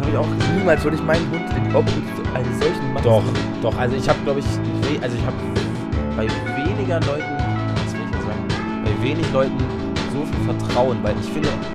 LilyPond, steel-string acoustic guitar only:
\new Staff \with { instrumentName = "Steel-string acoustic guitar" } { \time 4/4 \key a \mixolydian \tempo 4 = 163 <a, e g cis' e'>8 <g cis' e'>8 <a, e g cis' e'>8 <g cis' e'>8 <e g cis' e'>8 <g cis' e'>8 <a, e g cis' e'>8 <g cis' e'>8 | <a, e g cis' e'>8 <g cis' e'>8 <a, e g cis' e'>8 <g cis' e'>8 <e g cis' e'>8 <g cis' e'>8 <a, e g cis' e'>8 <g cis' e'>8 | <a, e g cis' e'>8 <g cis' e'>8 <a, e g cis' e'>8 <g cis' e'>8 <e g cis' e'>8 <g cis' e'>8 <a, e g cis' e'>8 <g cis' e'>8 | <a, e g cis' e'>8 <g cis' e'>8 <a, e g cis' e'>8 <g cis' e'>8 <e g cis' e'>8 <g cis' e'>8 <a, e g cis' e'>8 <g cis' e'>8 |
<d a c' fis'>8 <a c' fis'>8 <d a c' fis'>8 <a c' fis'>8 <d a c' fis'>8 <a c' fis'>8 <d a c' fis'>8 <a c' fis'>8 | <a, e g cis' e'>8 <g cis' e'>8 <a, e g cis' e'>8 <g cis' e'>8 <e g cis' e'>8 <g cis' e'>8 <a, e g cis' e'>8 <g cis' e'>8 | <a, e g cis' e'>8 <g cis' e'>8 <a, e g cis' e'>8 <g cis' e'>8 <e g cis' e'>8 <g cis' e'>8 <a, e g cis' e'>8 <g cis' e'>8 | <a, e g cis' e'>8 <g cis' e'>8 <a, e g cis' e'>8 <g cis' e'>8 <e g cis' e'>8 <g cis' e'>8 <a, e g cis' e'>8 <g cis' e'>8 | }